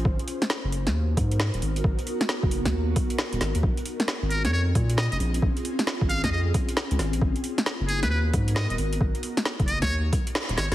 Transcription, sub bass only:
X:1
M:4/4
L:1/16
Q:"Swing 16ths" 1/4=134
K:Abdor
V:1 name="Sub bass" clef=bass
A,,, z4 G,,,2 E,,3 A,,3 E,,, A,,,2 | A,,, z4 G,,,2 E,,3 z3 E,,, A,,, E,, | B,,, z4 A,,,2 F,,3 B,,3 F,,, B,,,2 | B,,, z4 A,,,2 F,,3 z3 D,, A,,, B,,, |
A,,, z4 G,,,2 E,,3 A,,3 E,,, A,,,2 | z4 z G,,,2 E,,3 z3 E,,, A,,, E,, |]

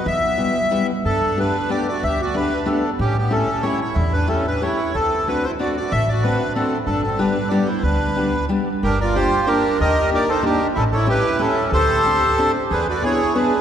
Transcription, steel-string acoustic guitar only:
X:1
M:3/4
L:1/8
Q:"Swing" 1/4=185
K:Em
V:1 name="Steel-string acoustic guitar"
z2 [G,B,EG] z [G,B,EG] z | [K:G] z2 [A,B,DG] z [A,B,DG] z | z2 [A,B,DG] z [A,B,DG] z | z2 [A,^CEG] z [A,CEG] z |
z2 [A,^CEG] z [A,CEG] z | z2 [A,CDF] z [A,CDF] z | z2 [A,CDF] z [A,CDF] z | z2 [G,B,DG] z [G,B,DG] z |
z2 [G,B,DG] z [G,B,DG] z | [K:Dphr] z2 [B,DFG] z [B,DFG] z | z2 [B,DEG] z [B,DEG] z | z2 [A,^C=EG] z [A,CEG] z |
z2 [A,CDG] z [A,CDG] z | z2 [=B,D=E^G] z [B,DEG] z |]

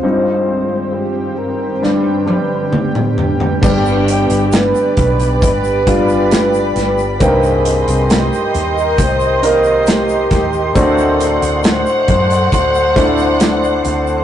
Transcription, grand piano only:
X:1
M:4/4
L:1/8
Q:1/4=67
K:Gphr
V:1 name="Grand piano"
[G,CE]4 [G,=B,D] [G,B,D]3 | [G,=B,DG]4 z [G,B,DF]3 | [B,CEg]4 z [B,CEB]3 | [=A,CD^F]4 z [A,CD=E]3 |]
V:2 name="Grand piano" clef=bass
G,,3 z [G,,D,]3 z | [G,,D,]3 z4 z | G,,3 z4 z | =A,,3 z4 z |]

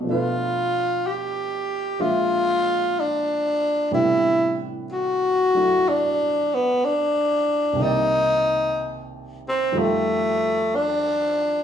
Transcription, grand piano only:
X:1
M:4/4
L:1/8
Q:"Swing" 1/4=62
K:Ador
V:1 name="Grand piano" clef=bass
[B,,=F,A,DB]4 [^A,,^E,^G,D=e]4 | [A,,C,E,G,B,D]3 [F,A,DE]4- [F,A,DE] | [C,,C,_E,_B,d]4 [=F,,E,G,A,=F]4 |]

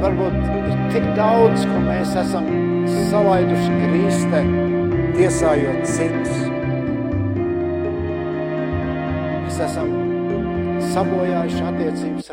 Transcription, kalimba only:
X:1
M:5/4
L:1/8
Q:1/4=123
K:Fdor
V:1 name="Kalimba"
E E G E D C C C E E | F F G F D C D D F F | =E E G E D C C C D D | F F A F D C C C E E |
F F G F D C C C D D |]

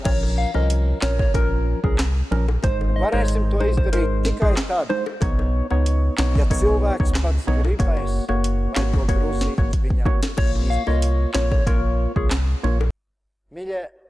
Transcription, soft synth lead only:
X:1
M:4/4
L:1/16
Q:1/4=93
K:Bbm
V:1 name="Soft synth lead"
d z f e z2 d d B z2 A z4 | c z e d z2 c c B z2 A z2 c z | z16 | z16 |
d z f e z2 d d B z2 A z4 |]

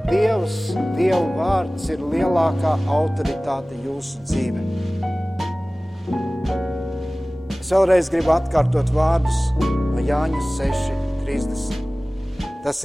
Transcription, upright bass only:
X:1
M:4/4
L:1/8
Q:"Swing" 1/4=56
K:Gblyd
V:1 name="Upright bass" clef=bass
A,,2- (3A,, G,, =D,, =G,,2 ^C,2 | G,,4 D,,3 C,, | =B,,,4 ^F,,,3 z |]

